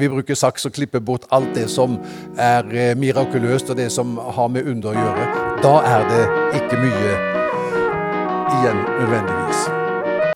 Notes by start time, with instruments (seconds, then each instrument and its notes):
1.39 upright bass D#2, nylon-string guitar F#3 A#3 D#4 F#4
3.15 upright bass B1, nylon-string guitar F#3 B3 D#4 F#4
4.93 upright bass D#2, trumpet D#4, flugelhorn F#4, darbuka dum
5.15 nylon-string guitar F#3 A#3 D#4 F#4, trumpet F4, flugelhorn G#4, darbuka tek
5.33 upright bass A#1, trumpet F#4, flugelhorn A#4, darbuka tek
5.56 nylon-string guitar F#3 A#3 D#4 F#4, trumpet F4, flugelhorn G#4, darbuka tek
5.67 darbuka tek
5.72 upright bass D#2, trumpet F#4 G#4, flugelhorn B4
5.76 flugelhorn A#4, darbuka tek, darbuka dum
5.97 nylon-string guitar F#3 A#3 D#4 F#4, trumpet F4, flugelhorn G#4, darbuka tek
6.15 upright bass A#1, trumpet F#4, flugelhorn A#4, darbuka dum
6.24 trumpet F4, flugelhorn G#4 A#4
6.31 nylon-string guitar F#3 A#3, trumpet F#4
6.36 nylon-string guitar D#4 F#4, darbuka tek
6.52 nylon-string guitar F#3 A#3 D#4 F#4, trumpet A#4, flugelhorn D5, darbuka tek
6.65 flugelhorn D#5, darbuka tek
6.70 upright bass B1, trumpet B4, darbuka dum
6.91 nylon-string guitar F#3 B3 D#4 F#4, trumpet B4, flugelhorn D5
6.96 darbuka tek
7.12 upright bass F#2, darbuka tek
7.32 nylon-string guitar F#3 B3 D#4 F#4, trumpet B4, flugelhorn D#5, darbuka tek
7.45 darbuka tek
7.50 upright bass B1, trumpet F#4, flugelhorn B4
7.54 darbuka tek, darbuka dum
7.72 nylon-string guitar F#3 B3, trumpet F#4, flugelhorn A#4, darbuka tek
7.76 nylon-string guitar D#4 F#4
7.89 flugelhorn G#4, darbuka dum
7.93 upright bass F#2, trumpet D#4
8.12 nylon-string guitar F#3 B3 D#4 F#4, darbuka tek
8.25 nylon-string guitar F#3 B3, flugelhorn F#4, darbuka tek
8.30 nylon-string guitar D#4 F#4, trumpet D#4
8.38 darbuka tek
8.44 upright bass D#2, flugelhorn F#4, darbuka dum
8.49 trumpet D#4
8.65 nylon-string guitar F#3, flugelhorn G#4
8.70 nylon-string guitar A#3 D#4 F#4, trumpet F4, darbuka tek
8.85 upright bass A#1, trumpet F#4, flugelhorn A#4, darbuka tek
9.06 nylon-string guitar F#3 A#3 D#4, trumpet F4, flugelhorn G#4, darbuka tek
9.11 nylon-string guitar F#4
9.18 darbuka tek
9.23 flugelhorn A#4
9.27 upright bass D#2, trumpet F#4, darbuka tek, darbuka dum
9.46 nylon-string guitar F#3 A#3 D#4 F#4, trumpet F4, flugelhorn G#4
9.51 darbuka tek
9.64 upright bass A#1, trumpet F#4, flugelhorn A#4, darbuka dum
9.85 nylon-string guitar F#3 A#3 D#4 F#4, darbuka tek
10.01 nylon-string guitar F#3 A#3, trumpet A#4, flugelhorn D5
10.06 nylon-string guitar D#4 F#4
10.15 darbuka tek
10.19 upright bass B1, trumpet B4, flugelhorn D#5, darbuka dum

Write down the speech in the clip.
vi bruke saks og klippe bort alt det som er eh, mirakuløst, og det som har med under å gjøre? Da er det ikke mye igjen nødvendigvis.